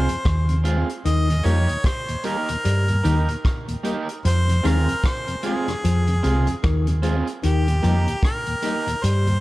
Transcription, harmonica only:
Already playing: C5
1.06 D#5
1.46 C#5
1.86 C5
2.26 A#4
4.26 C5
4.66 A#4
5.06 C5
5.46 G#4
7.45 G4
8.25 A#4
9.04 C5

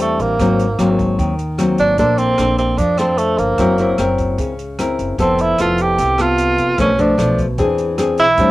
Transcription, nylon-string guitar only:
Already playing: E3 G3 C4 D4
0.40 G#2 F#3 A#3 C4
0.79 F#3 A#3 C4
1.19 D#3
1.58 F#3 A#3 C4
1.98 A#3 D4 A4 C5
2.39 D4 A4 C5
2.79 F3
2.99 D4 A4 C5
3.59 F#3 C4 E4 A#4
3.79 C4 E4 A#4
3.99 C4 E4 A#4
4.39 C#3
4.79 C4 E4 A#4
5.19 F3 B3 E4 A4
5.59 B3 E4 A4
5.99 C3
6.18 B3 A4
6.78 B2 F3 A3 D4
6.98 F3 A3 D4
7.18 F3 A3 D4
7.58 E3 C4 D4 G#4
7.98 C4 D4 G#4
8.39 A2 G3 C4 D4

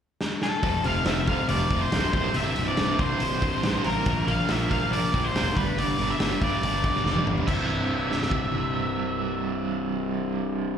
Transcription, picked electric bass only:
0.63 F1
0.84 F1
1.05 F1
1.49 F1
1.70 F1
1.92 D1
2.13 C1
2.35 C1
2.57 C1
2.78 C1
2.99 C2
3.21 C1
3.64 A1
3.85 A1
4.06 A#1
4.27 A#1
4.50 A#1
4.91 A#1
5.14 A#1
5.35 F1
5.56 G1
5.77 G1
5.98 G1
6.20 G1
6.42 G2
6.62 G1
7.04 F1
7.25 G1
7.48 C1

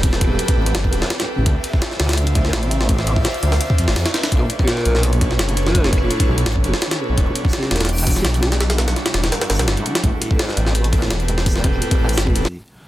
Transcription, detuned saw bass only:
Already playing: E1
0.57 A1
0.75 G1
0.93 E1
1.38 A1
1.46 D2
2.00 D2
2.54 A1
3.43 D2
3.79 F2
3.88 A1
3.96 F2
4.32 B1
4.86 B1
5.39 F#1
6.28 B1
6.46 A1
6.64 F#1
7.09 B1
7.18 E1
7.71 E1
8.25 B1
9.14 E1
9.50 G1
9.59 B1
9.68 G1
10.03 A1
10.57 A1
11.11 E1
12.00 A1
12.18 G1
12.35 E1

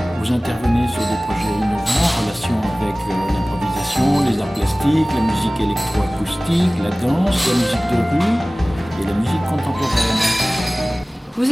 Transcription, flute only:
0.63 G#5
0.95 A5
1.61 G5
1.96 F5
2.63 A5
2.95 A#5
3.61 A5
3.96 G5
4.61 A5
4.94 A#5
5.59 A5
5.93 G5
7.43 G4
7.58 C5
7.74 F5
9.28 A5
9.44 G5
9.59 A5
9.74 C6
9.93 B5
10.41 G5
10.60 F#5

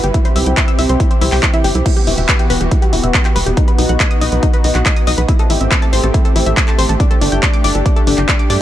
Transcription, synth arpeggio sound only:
0.04 G4
0.14 E4
0.25 C5
0.36 E5
0.47 G5
0.57 E5
0.68 E6
0.79 E5
0.89 C5
1.00 E4
1.11 C5
1.21 E4
1.32 G5
1.43 E4
1.54 E4
1.64 G4
1.75 E4
1.86 E4
1.97 G4
2.07 E4
2.18 E5
2.29 B4
2.39 G5
2.50 B4
2.61 G4
2.71 E4
2.82 G4
2.93 E4
3.04 E5
3.14 B4
3.25 G5
3.36 B4
3.46 G4
3.57 D#4
3.68 B4
3.78 D#4
3.89 F#5
4.00 D#5
4.11 D#6
4.21 D#5
4.32 B4
4.43 D#4
4.54 B4
4.64 D#4
4.75 F#5
4.86 D#5
4.96 D#6
5.07 D#5
5.18 B4
5.29 E4
5.39 A4
5.50 E4
5.61 E5
5.71 C5
5.82 A5
5.93 C5
6.04 A4
6.14 E4
6.25 A4
6.36 E4
6.46 E5
6.57 C5
6.68 A5
6.78 C5
6.89 A4
7.00 D4
7.11 A4
7.21 D4
7.32 G5
7.43 D5
7.53 D6
7.64 D5
7.75 A4
7.86 D4
7.96 A4
8.07 D4
8.18 G5
8.28 D5
8.39 D6
8.50 D5

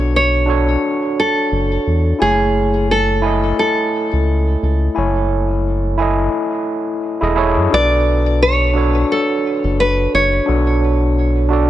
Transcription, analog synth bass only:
Already playing: B1
1.52 F#1
1.87 E2
2.21 F#1
4.13 C#2
4.63 C#2
4.97 F#1
7.22 E1
7.56 F#2
7.73 B1
9.64 F#1
10.14 F#1
10.48 B1

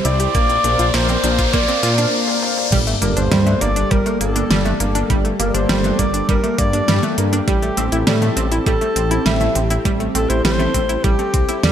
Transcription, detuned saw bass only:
0.05 C2
0.35 A#1
0.64 A#1
0.79 A#1
0.94 A#1
1.24 A#1
1.54 A#1
1.83 A#2
2.72 G1
3.02 G1
3.17 G1
3.32 G2
3.61 G1
3.91 G1
4.21 G1
4.51 G1
4.80 G1
5.10 G1
5.40 G1
5.55 G1
5.70 G1
5.99 G1
6.29 G1
6.59 G2
6.88 G2
7.18 G2
7.48 A1
7.77 A1
7.92 A1
8.07 A2
8.37 A1
8.66 A1
8.96 A1
9.26 A1
9.55 A1
9.85 A1
10.15 A1
10.30 A1
10.45 A1
10.74 A1
11.04 A1
11.34 C2
11.63 E2

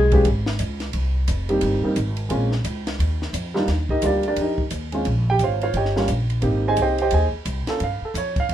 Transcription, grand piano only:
0.12 G#3 B3 C#4 F4 G4
1.49 G3 A#3 C4 D#4 G4
1.83 G3 A#3 C4 D#4 A#4
2.29 G#3 A#3 C4 C#4 F4
3.54 G3 A#3 D4 D#4 F4
3.90 D#4 G4 A#4 D#5
4.02 G3 A#3 D4 F4 G4 D5
4.07 A#4
4.28 D4 G4 A#4 D5
4.41 D#4 G4 A#4 D#5
4.92 G#3 C4 C#4 F4
5.30 G4 G5
5.43 F4 C5 C#5 F5
5.63 F4 C5 C#5 F5
5.77 G4 C#5 D#5 G5
5.96 G3 A#3 C#4 F4
6.42 A#3 C4 D#4 G4
6.68 G#4 C5 D#5 G#5
6.82 G4 C5 D#5 G5
7.02 G4 C5 D#5 G5
7.14 G#4 C5 D#5 G#5
7.67 A#3 C#4 F4 A4
7.84 F5
8.05 A4
8.18 C#5
8.40 F5

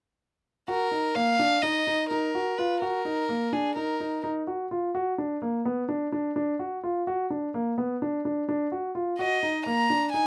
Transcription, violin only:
0.69 A#4
1.16 F5
1.62 D#5
2.10 A#4
2.58 B4
2.80 A#4
3.52 G#4
3.76 A#4
9.19 D#5
9.66 A#5
10.12 G#5

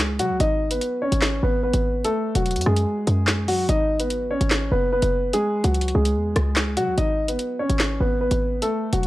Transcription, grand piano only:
Already playing: G#3 G#4
0.19 F#3 F#4
0.40 D#4 D#5
0.71 B3 B4
1.02 C#4 C#5
1.43 B3 B4
1.63 B3 B4
2.05 A3 A4
2.36 F#3 F#4
2.66 G#3 G#4
3.48 F#3 F#4
3.69 D#4 D#5
4.00 B3 B4
4.31 C#4 C#5
4.72 B3 B4
4.92 B3 B4
5.33 G#3 G#4
5.64 F#3 F#4
5.95 G#3 G#4
6.77 F#3 F#4
6.98 D#4 D#5
7.29 B3 B4
7.59 C#4 C#5
8.01 B3 B4
8.21 B3 B4
8.62 A3 A4
8.93 F#3 F#4

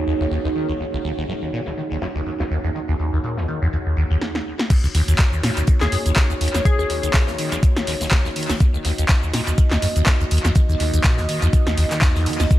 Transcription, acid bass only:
0.07 D#2
0.20 D#2
0.31 D#2
0.45 D#2
0.56 D#3
0.69 D#2
0.80 D#2
0.94 C#2
1.04 D#2
1.18 D#2
1.29 F#2
1.42 D#2
1.53 A#2
1.67 D#2
1.78 D#3
1.91 D#2
2.02 F#2
2.15 D#2
2.26 F#2
2.40 D#2
2.51 D#2
2.64 E2
2.75 D#3
2.89 D#2
2.99 D#2
3.13 D#2
3.24 A#2
3.37 D#2
3.48 D#3
3.62 E2
3.73 D#2
3.86 D#2
3.97 D#2
4.11 D#2
4.70 D#2
4.84 C#2
4.95 D#2
5.08 D#2
5.19 F#2
5.33 D#2
5.43 A#2
5.57 D#2
5.68 D#3
5.81 D#2
5.92 F#2
6.06 D#2
6.17 F#2
6.30 D#2
6.41 D#2
6.54 E2
6.65 D#3
6.79 D#2
6.90 D#2
7.03 D#2
7.14 A#2
7.28 D#2
7.39 D#3
7.52 E2
7.63 D#2
7.77 D#2
7.87 D#2
8.01 D#2
8.12 D#2
8.25 D#2
8.36 D#3
8.50 D#2
8.61 D#2
8.74 C#2
8.85 D#2
8.98 D#2
9.09 F#2
9.23 D#2
9.34 A#2
9.47 D#2
9.58 D#3
9.72 D#2
9.82 F#2
9.96 D#2
10.07 F#2
10.20 D#2
10.31 D#2
10.45 E2
10.56 D#3
10.69 D#2
10.80 D#2
10.94 D#2
11.04 A#2
11.18 D#2
11.29 D#3
11.42 E2
11.53 D#2
11.67 D#2
11.77 D#2
11.91 D#3
12.02 D#2
12.15 E2
12.26 D#3
12.40 D#2
12.51 D#2

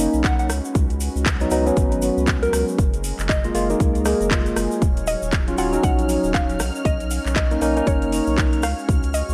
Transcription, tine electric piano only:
Already playing: A#3 C#4 D#4
1.41 F#3 B3 D#4
1.51 F#3 B3 D#4
1.66 F#3 B3 C#4
3.44 G#3 A#3 F4
3.55 G#3 A#3 F4
3.70 G#3 A#3 D#4
4.05 G#3 A#3 G#4
4.31 G#3 A#3 F4
5.48 F#3 C#4 F4
5.58 F#3 C#4 F4
5.73 F#3 C#4 D#4
7.51 A#3 C#4 D#4
7.61 A#3 C#4 D#4
7.76 A#3 C#4 D#4

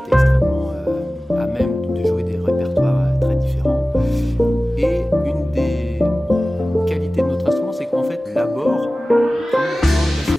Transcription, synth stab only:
0.42 F3 D4 E4
0.86 F3 D4 E4
1.30 F3 D4 E4
1.59 A3 C4 F4
1.89 A3 C4 F4
2.48 A3 C4 F4
2.77 C4 D4 E4
3.22 C4 D4 E4
3.65 C4 D4 E4
3.94 A#3 C4 D4
4.39 A#3 C4 D4
5.12 F3 D4 E4
5.57 F3 D4 E4
6.00 F3 D4 E4
6.30 A3 C4 F4
6.59 A3 C4 F4
7.18 A3 C4 F4
7.47 C4 D4 E4
7.92 C4 D4 E4
8.36 C4 D4 E4
8.65 A#3 C4 D4
9.10 A#3 C4 D4
9.83 F3 D4 E4
10.28 F3 D4 E4

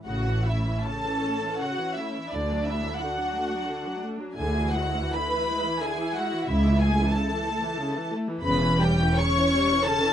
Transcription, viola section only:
0.06 C#3 C#4
0.25 E3
0.46 A3
0.65 E3
0.86 C#3
1.04 E3
1.23 A3
1.41 E3
1.60 C#3
1.79 E3
1.98 A3
2.16 E3
2.33 D3 D4
2.51 F#3
2.68 A3
2.83 F#3
3.01 D3
3.16 F#3
3.34 A3
3.50 F#3
3.66 D3
3.85 F#3
4.00 A3
4.18 F#3
4.36 D3 E4
4.55 E3
4.74 G#3
4.95 E3
5.13 D3
5.31 E3
5.48 G#3
5.65 E3
5.80 D3
5.97 E3
6.13 G#3
6.31 E3
6.48 C#3
6.64 E3
6.81 A3
6.98 E3
7.15 C#3
7.30 E3
7.46 A3
7.62 E3
7.78 C#3
7.94 E3
8.10 A3
8.26 E3
8.43 C#3 C#4
8.59 E3
8.78 G3
8.99 E3
9.17 C#3
9.34 E3
9.52 G3
9.68 E3
9.85 C#3
10.02 E3

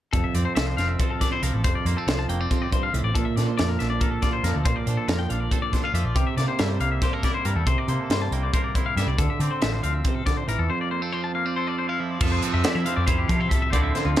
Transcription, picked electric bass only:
0.14 F1
0.35 F2
0.56 C2
0.77 F1
1.43 C2
1.54 A1
1.65 F1
1.85 F2
2.07 C2
2.28 F1
2.94 C2
3.04 A1
3.37 A#2
3.60 F2
3.81 A#1
4.43 F2
4.55 D2
4.65 A#1
4.87 A#2
5.08 F2
5.30 A#1
5.94 F2
6.04 A#1
6.16 C2
6.37 C3
6.60 G2
6.80 C2
7.45 G2
7.55 E2
7.67 C2
7.88 C3
8.10 G2
8.31 C2
8.96 G2
9.07 C2
9.18 D2
9.40 D3
9.63 A1
9.83 D2
10.48 A1
10.59 E2
12.21 F2
12.54 F2
12.75 F3
12.97 F2
13.29 F3
13.51 C2
13.73 D2
14.05 D2

